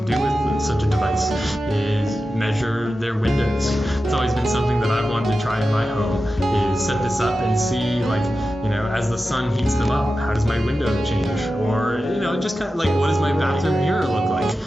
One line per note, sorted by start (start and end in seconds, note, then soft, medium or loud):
0.10 1.68 D2 medium
0.10 0.89 D3 medium
0.10 0.91 G#4 medium
0.49 0.88 A3 soft
0.90 1.28 D3 soft
0.90 1.31 F#4 medium
1.29 1.67 A3 soft
1.29 1.70 D4 medium
1.67 2.70 A1 medium
1.67 2.06 D3 soft
1.67 2.83 C#4 medium
2.07 2.45 A3 soft
2.47 2.85 D3 soft
2.86 3.24 A3 soft
3.25 4.81 C#2 medium
3.25 4.03 C#3 medium
3.25 4.04 F4 medium
3.64 4.02 G#3 soft
4.04 4.42 C#3 medium
4.04 4.36 F#4 medium
4.36 4.43 A4 medium
4.44 4.81 G#3 soft
4.44 4.84 G#4 medium
4.81 5.83 G#1 medium
4.81 5.19 C#3 soft
4.81 5.25 F4 medium
5.21 5.58 G#3 soft
5.25 5.32 F#4 medium
5.33 5.41 F4 medium
5.42 5.50 D4 medium
5.50 5.59 F4 medium
5.59 5.96 C#3 soft
5.59 6.15 C#4 medium
5.98 6.37 G#3 soft
6.37 7.99 F#2 medium
6.37 6.79 F#3 medium
6.42 7.21 G#4 medium
6.80 7.18 F#3 soft
7.20 7.58 F#3 soft
7.20 7.81 F#4 medium
7.60 7.98 F#3 soft
7.81 8.00 D4 medium
7.99 9.06 C#2 medium
7.99 8.39 F#3 soft
7.99 8.79 C#4 medium
8.41 8.81 F#3 soft
8.82 9.22 F#3 soft
9.26 9.64 F#3 soft
9.62 11.24 C#2 medium
9.62 10.44 C#3 soft
9.62 10.42 G#4 medium
10.06 10.44 G#3 soft
10.46 10.84 C#3 soft
10.46 10.88 F4 medium
10.84 11.23 G#3 soft
10.84 11.23 C#4 medium
11.24 12.29 G#1 medium
11.24 11.64 C#3 medium
11.24 12.42 B3 medium
11.64 12.03 G#3 soft
12.04 12.43 C#3 soft
12.45 12.83 G#3 soft
12.84 14.41 F#2 medium
12.84 13.62 F#3 medium
12.84 13.60 G#4 medium
13.24 13.62 C#4 soft
13.63 14.01 F#3 soft
13.63 14.01 F#4 medium
14.02 14.40 C#4 soft
14.02 14.39 F#4 medium
14.41 14.52 C#2 medium
14.41 14.52 F#3 medium
14.41 14.52 G#4 medium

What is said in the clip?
do with such a device is measure their windows. It's always been something that I've wanted to try in my home is set this up and see, like, you know, as the sun heats them up, how does my window change? Or, you know, just kind of like, what does my bathroom right. mirror look like?